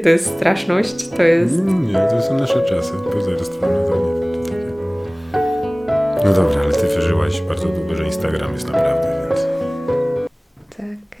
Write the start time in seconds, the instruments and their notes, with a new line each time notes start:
0.25 nylon-string guitar C#3 B3 C#4 E4
0.82 nylon-string guitar B3
1.11 nylon-string guitar B3 C#4 E4
1.68 nylon-string guitar E4
1.94 nylon-string guitar C#3, felt piano B4 E5
2.24 nylon-string guitar C#4
2.50 nylon-string guitar E3, felt piano C#5
2.81 nylon-string guitar B3
3.06 nylon-string guitar C#4, felt piano B4
3.36 nylon-string guitar E3
3.63 nylon-string guitar E2, felt piano C#5
3.67 felt piano G#4
3.91 nylon-string guitar B3, felt piano B4
3.96 felt piano G#4
4.22 nylon-string guitar E3
4.51 nylon-string guitar G#3
4.78 nylon-string guitar F#2
5.05 nylon-string guitar E2
5.34 nylon-string guitar D2, felt piano A4 F#5
5.63 nylon-string guitar B3
5.88 nylon-string guitar D3, felt piano E5
6.17 nylon-string guitar A3, felt piano D5
6.44 nylon-string guitar D2, felt piano B4
6.73 nylon-string guitar E2, felt piano A4 C#5
7.05 nylon-string guitar F#2
7.34 nylon-string guitar C#4
7.61 nylon-string guitar F#3
7.89 nylon-string guitar A3
8.18 nylon-string guitar A2
8.46 nylon-string guitar B2
8.73 nylon-string guitar C#3 E3 B3 C#4, felt piano B4 E5
8.78 nylon-string guitar E4
9.03 nylon-string guitar C#4
9.30 nylon-string guitar E3, felt piano C#5
9.60 nylon-string guitar B3
9.88 nylon-string guitar C#3, felt piano B4
10.16 nylon-string guitar D3